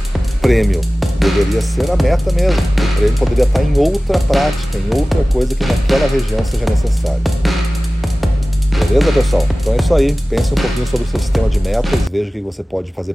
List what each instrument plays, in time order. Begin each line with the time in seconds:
Already playing: sub bass D1
0.05 closed hi-hat
0.15 kick
0.24 closed hi-hat
0.28 closed hi-hat
0.31 closed hi-hat
0.44 sub bass A1, kick, closed hi-hat
0.63 closed hi-hat
0.74 closed hi-hat
0.83 closed hi-hat
1.02 kick, closed hi-hat, open hi-hat
1.09 closed hi-hat
1.22 snare, closed hi-hat
1.41 closed hi-hat
1.52 closed hi-hat
1.61 closed hi-hat
1.80 kick, closed hi-hat
1.84 closed hi-hat
1.87 closed hi-hat
2.00 sub bass G1, kick, closed hi-hat
2.19 closed hi-hat
2.30 closed hi-hat
2.39 closed hi-hat
2.49 snare
2.58 kick, closed hi-hat, open hi-hat
2.65 closed hi-hat
2.78 snare, closed hi-hat
2.97 closed hi-hat
3.07 closed hi-hat
3.17 closed hi-hat
3.27 kick
3.36 closed hi-hat
3.40 closed hi-hat
3.43 closed hi-hat
3.56 sub bass E1, kick, closed hi-hat
3.75 closed hi-hat
3.85 closed hi-hat
3.95 closed hi-hat
4.14 kick, closed hi-hat, open hi-hat
4.21 closed hi-hat
4.34 snare, closed hi-hat
4.53 closed hi-hat
4.63 closed hi-hat
4.73 closed hi-hat
4.92 kick, closed hi-hat
4.95 closed hi-hat
4.98 closed hi-hat
5.11 sub bass D1, kick, closed hi-hat
5.31 closed hi-hat
5.41 closed hi-hat
5.50 closed hi-hat
5.61 snare
5.70 kick, closed hi-hat, open hi-hat
5.76 closed hi-hat
5.89 snare, closed hi-hat
6.09 closed hi-hat
6.19 closed hi-hat
6.28 closed hi-hat
6.39 kick
6.48 closed hi-hat
6.51 closed hi-hat
6.54 closed hi-hat
6.67 sub bass A1, kick, closed hi-hat
6.87 closed hi-hat
6.97 closed hi-hat
7.06 closed hi-hat
7.26 kick, closed hi-hat, open hi-hat
7.32 closed hi-hat
7.45 snare, closed hi-hat
7.65 closed hi-hat
7.75 closed hi-hat
7.84 closed hi-hat
8.04 kick, closed hi-hat
8.07 closed hi-hat
8.10 closed hi-hat
8.23 sub bass G1, kick, closed hi-hat
8.43 closed hi-hat
8.53 closed hi-hat
8.62 closed hi-hat
8.72 snare
8.82 kick, closed hi-hat, open hi-hat
8.88 closed hi-hat
9.01 snare, closed hi-hat
9.21 closed hi-hat
9.31 closed hi-hat
9.40 closed hi-hat
9.50 kick
9.60 closed hi-hat
9.63 closed hi-hat
9.66 closed hi-hat
9.79 sub bass E1, kick, closed hi-hat
9.99 closed hi-hat
10.09 closed hi-hat
10.18 closed hi-hat
10.37 kick, closed hi-hat, open hi-hat
10.44 closed hi-hat
10.57 snare, closed hi-hat
10.76 closed hi-hat
10.87 closed hi-hat
10.96 closed hi-hat
11.15 kick, closed hi-hat
11.19 closed hi-hat
11.22 closed hi-hat
11.35 sub bass D1, kick, closed hi-hat
11.54 closed hi-hat
11.65 closed hi-hat
11.74 closed hi-hat
11.84 snare
11.93 kick, closed hi-hat, open hi-hat
12.00 closed hi-hat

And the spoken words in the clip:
prêmio, deveria ser a meta mesmo. O prêmio poderia estar em outra prática, em outra coisa que naquela região seja necessário. Beleza, pessoal? Então é isso aí. Pense um pouquinho sobre o seu sistema de metas, veja o que você pode fazer